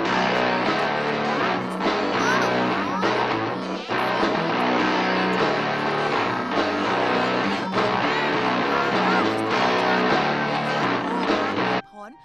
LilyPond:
<<
  \new Staff \with { instrumentName = "Distorted electric guitar" } { \clef bass \time 4/4 \key b \minor \tempo 4 = 102 b,,4 d,4~ d,16 b,,16 b,,8 g,8 b,,8~ | b,,8 g,16 r16 b,,8 a,16 b,,8 r16 b,,8 b,,16 e,16 b,,8 | b,,4 d,4~ d,16 b,,16 b,,8 g,8 b,,8~ | b,,8 g,16 r16 b,,8 d,8 b,,8 cis,8 b,,8 a,8 |
b,,4 d,4~ d,16 b,,16 b,,8 g,8 b,,8 | }
  \new Staff \with { instrumentName = "Distorted electric guitar" } { \clef bass \time 4/4 \key b \minor b,,4 d,4~ d,16 b,,16 b,,8 g,8 b,,8~ | b,,8 g,16 r16 b,,8 a,16 b,,8 r16 b,,8 b,,16 e,16 b,,8 | b,,4 d,4~ d,16 b,,16 b,,8 g,8 b,,8~ | b,,8 g,16 r16 b,,8 d,8 b,,8 cis,8 b,,8 a,8 |
b,,4 d,4~ d,16 b,,16 b,,8 g,8 b,,8 | }
  \new Staff \with { instrumentName = "Distorted electric guitar" } { \clef bass \time 4/4 \key b \minor b,,4 d,4~ d,16 b,,16 b,,8 g,8 b,,8~ | b,,8 g,16 r16 b,,8 a,16 b,,8 r16 b,,8 b,,16 e,16 b,,8 | b,,4 d,4~ d,16 b,,16 b,,8 g,8 b,,8~ | b,,8 g,16 r16 b,,8 d,8 b,,8 cis,8 b,,8 a,8 |
b,,4 d,4~ d,16 b,,16 b,,8 g,8 b,,8 | }
  \new Staff \with { instrumentName = "Fingered electric bass" } { \clef bass \time 4/4 \key b \minor b,,,4 d,,4~ d,,16 b,,,16 b,,,8 g,,8 b,,,8~ | b,,,8 g,,16 r16 b,,,8 a,,16 b,,,8 r16 b,,,8 b,,,16 e,,16 b,,,8 | b,,,4 d,,4~ d,,16 b,,,16 b,,,8 g,,8 b,,,8~ | b,,,8 g,,16 r16 b,,,8 d,,8 b,,,8 cis,,8 b,,,8 a,,8 |
b,,,4 d,,4~ d,,16 b,,,16 b,,,8 g,,8 b,,,8 | }
  \new DrumStaff \with { instrumentName = "Drums" } \drummode { \time 4/4 <cymc bd>4 <hho sn>8. sn16 hho16 bd8. <hho sn>8 bd8 | <hho bd>8 bd8 <hho sn>8 bd8 hho8 bd8 <hho sn>4 | <cymc bd>4 <hho sn>8. sn16 hho16 bd8. <hho sn>8 bd8 | <hho bd>8 bd8 <hho sn>8 bd8 <hho bd>4 sn16 sn16 sn16 bd16 |
<cymc bd>4 <hho sn>4 hho16 bd8. <hho sn>8 bd8 | }
>>